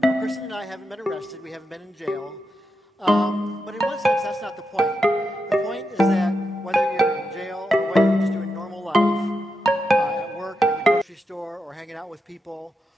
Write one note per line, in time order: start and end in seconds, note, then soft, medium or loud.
0.03 1.03 C4 medium
0.03 2.04 E5 medium
1.06 2.04 G4 medium
2.08 3.04 G4 medium
3.07 5.97 G#3 medium
3.07 5.97 D#4 soft
3.07 5.03 G#4 soft
3.07 3.78 D#5 medium
3.07 3.79 C6 loud
3.81 4.05 C#5 medium
3.81 4.06 A#5 medium
4.05 4.75 C5 medium
4.05 4.76 G#5 medium
4.79 5.02 A#4 medium
4.79 5.04 G5 medium
5.03 5.49 G#4 medium
5.03 5.50 F5 medium
5.52 5.98 G4 medium
5.52 5.99 D#5 medium
5.99 7.89 G3 medium
5.99 7.89 E4 soft
5.99 6.69 A#4 medium
5.99 6.70 G5 medium
6.74 6.97 C5 medium
6.74 6.98 G#5 medium
6.99 7.67 A#4 medium
6.99 7.68 G5 medium
7.71 7.94 G4 medium
7.71 7.95 E5 medium
7.96 8.91 G3 medium
7.96 8.91 E4 medium
7.96 8.91 G4 medium
7.96 8.91 A#4 medium
7.96 8.90 E5 loud
8.95 11.02 G#3 medium
8.95 11.02 F4 medium
8.95 10.85 G#4 soft
8.95 9.63 F5 medium
8.95 9.64 C6 medium
9.66 9.89 C#5 medium
9.66 9.90 A#5 loud
9.91 10.58 C5 medium
9.91 10.59 G#5 loud
10.62 10.84 A#4 medium
10.62 10.86 G5 loud
10.86 11.02 G#4 medium
10.86 11.02 F5 loud